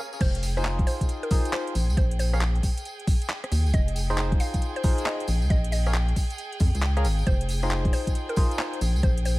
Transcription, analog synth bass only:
0.21 F1
1.75 A#1
1.89 C#2
1.97 A#1
3.52 D#2
3.66 C#2
3.74 F1
5.28 A#1
5.42 C#2
5.50 A#1
6.60 F2
6.75 C#2
7.05 G#1
7.27 F1
8.81 A#1
8.95 C#2
9.03 A#1

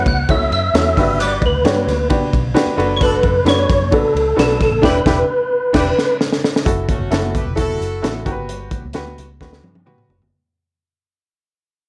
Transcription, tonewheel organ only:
0.08 F#5
0.31 E5
0.53 E5
1.22 D5
1.46 B4
2.97 C#5
3.03 B4
3.48 C#5
3.93 A4
4.40 A4
4.62 A4
4.85 B4

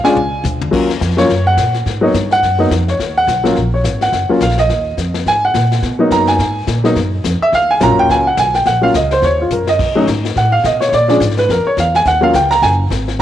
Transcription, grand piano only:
0.04 G#3 C#4 D4 F4 G#5
0.71 F#3 A#3 C#4 F4
1.17 F#3 A#3 C#4 F4 C#5
1.47 F#5
2.01 F#3 A#3 B3 D#4 C#5
2.33 F#5
2.59 F#3 A#3 B3 D#4
2.90 C#5
3.18 F#5
3.44 F#3 A#3 C#4 F4
3.74 C#5
4.02 F#5
4.29 F#3 A#3 C#4 F4
4.42 F5
4.59 D#5
5.28 G#5
5.45 F#5
5.99 F#3 A#3 B3 D#4
6.12 A#5
6.28 G#5
6.84 F#3 A#3 B3 D#4
7.42 E5
7.55 F5
7.71 G#5
7.80 F#3 A#3 C#4 F4 A#5
7.99 G5
8.11 G#5
8.27 F#5
8.39 G#5
8.55 G5
8.67 F#5
8.81 F#3 A#3 C#4 F4 F5
8.96 D#5
9.12 C5
9.25 C#5
9.41 F4
9.53 A#4
9.69 D#5
9.95 F#3 A3 C#4 D#4
10.38 F#5
10.52 F5
10.66 D#5
10.81 C#5
10.89 C#5
10.94 D5
11.08 F3 G#3 C#4 D4
11.39 B4
11.51 A#4
11.67 C#5
11.80 F5
11.96 G#5
12.08 F#5
12.21 F#3 A#3 C#4 F4 F5
12.35 G5
12.51 A#5
12.63 G#5

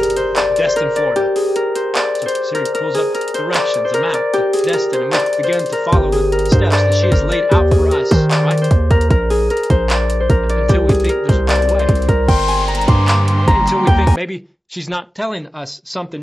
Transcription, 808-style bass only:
5.93 G1
6.52 G2
7.12 G1
7.52 D#2
7.71 D#2
8.11 D#3
8.71 D#2
8.91 D#2
9.10 A#1
9.70 A#1
10.30 A#1
10.69 C2
10.89 C2
11.29 C2
11.89 C2
12.09 C2
12.28 G1
12.88 G2
13.48 G1
13.87 D#2
14.07 D#2

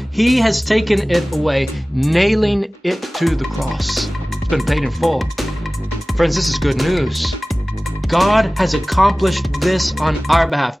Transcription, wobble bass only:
Already playing: C#2
3.27 G#1
4.24 G#1
4.95 D#2
5.39 G#1
5.56 G#1
6.09 G#1
6.80 D#1
6.97 D#2
7.51 G#1
8.21 G#1
8.92 C#2
9.89 C#2

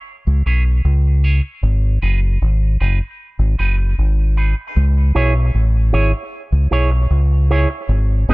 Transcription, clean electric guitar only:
0.46 E4 G#4 C#5
0.65 muted clean electric guitar stroke
1.23 E4 G#4 C#5
1.43 muted clean electric guitar stroke
2.01 D#4 G#4 B4
2.79 D#4 G#4 B4
3.58 D#4 G#4 B4
3.78 muted clean electric guitar stroke
4.37 D#4 G#4 B4
5.15 E4 G#4 C#5
5.93 E4 G#4 C#5
6.71 E4 G#4 C#5
6.91 muted clean electric guitar stroke
7.51 E4 G#4 C#5
7.70 muted clean electric guitar stroke
8.29 B3 D#4 G#4

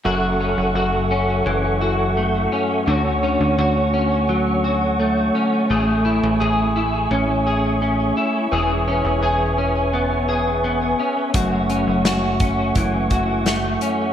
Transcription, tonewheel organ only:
0.05 A4 E5 F#5 C#6
2.86 A3 C#5 C#6
5.70 E5 G#5
8.51 B4 G#5
11.34 A3 F#5 C#6

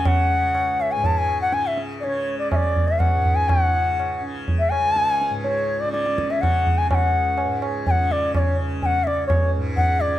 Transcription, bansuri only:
0.07 F#5
0.81 E5
0.92 G#5
1.06 A5
1.18 G#5
1.41 F#5
1.54 G#5
1.67 E5
2.00 C#5 D5
2.39 D5
2.52 D5 E5
2.88 E5
2.99 F#5
3.35 G#5
3.49 F#5
4.59 E5
4.70 G#5
5.44 C#5
5.80 D5
5.92 D5
6.31 E5
6.41 F#5
6.78 G#5
6.91 F#5 G#5
7.87 G#5
7.91 F#5
8.12 D5
8.35 C#5 D5
8.82 F#5 G#5
9.04 D5 E5
9.27 C#5
9.77 F#5
10.01 D5

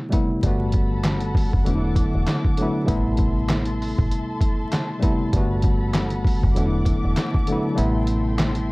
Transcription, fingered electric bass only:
0.43 G1
1.54 F#1
1.66 E1
2.14 E1
2.88 A1
3.99 A1
5.33 G1
6.43 F#1
6.56 E1
7.04 E1
7.78 A1

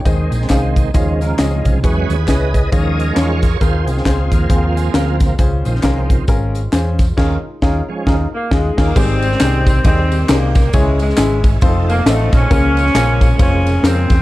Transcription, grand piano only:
Already playing: C#5 G5
0.05 D#3 D#4 G#4 C5 D#5
0.50 D#4 G#4 C5 F5
0.94 D#3 F4 G#4 C#5 D#5
1.39 F4 G#4 C#5 D#5
1.84 E3 E4 G#4 B4 C#5
2.28 E4 G#4 B4 C#5
2.72 D#3 D#4 F4 G#4 C#5
3.16 D#4 F4 G#4 C#5
3.61 D#3 C4 F4 G#4 A#4
4.06 C4 F4 G#4 C5
4.50 C4 F4 G#4 C5
4.77 G#5
4.95 C4 F4 G#4 A#4 F5
5.39 C#3 C#4 F4 G#4 C5
5.84 C#4 F4 G#4 A#4
6.29 C#4 F4 G#4 A#4
6.73 C#4 F4 G#4 C5
7.17 D#3 D#4 F4 G#4 C#5
7.62 D#4 F4 G#4 C#5
8.07 D#4 F4 G#4
8.51 D#4 F4 G#4
8.77 D#4 F4 G#4
8.96 G#2 C4 D#4 G4 G#4 C5
9.40 C4 D#4 G4 G#4 C5
9.85 C4 D#4 G4 G#4 D#5
10.29 C4 D#4 G4 G#4 A#4
10.73 C#3 G#3 C#4 E4 G#4 C#5
11.18 G#3 C#4 E4 G#4 E5
11.62 C4 D#4 F4 A4 C5
12.06 C4 D#4 F4 A4 D#5
12.50 C#3 A#3 C#4 F4 G#4 A#4
12.95 A#3 C#4 F4 G#4 C#5
13.39 A#3 C#4 F4 G#4 C5
13.84 A#3 C#4 F4 G#4 A#4

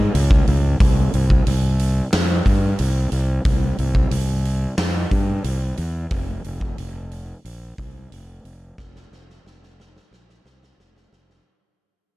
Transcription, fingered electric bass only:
0.14 C#2
0.48 C#2
0.81 C2
1.14 C2
1.47 C2
2.13 F2
2.46 G2
2.80 C2
3.12 C2
3.45 C2
3.79 C2
4.11 C2
4.78 F2
5.11 G2
5.44 C2
5.78 E2
6.11 F1
6.45 F1
6.78 F1
7.45 A#1
7.78 C2
8.12 F1
8.45 F1
8.78 F1
9.11 F1
9.44 F1
10.11 A#1
10.44 C2
10.78 F1
11.12 F1

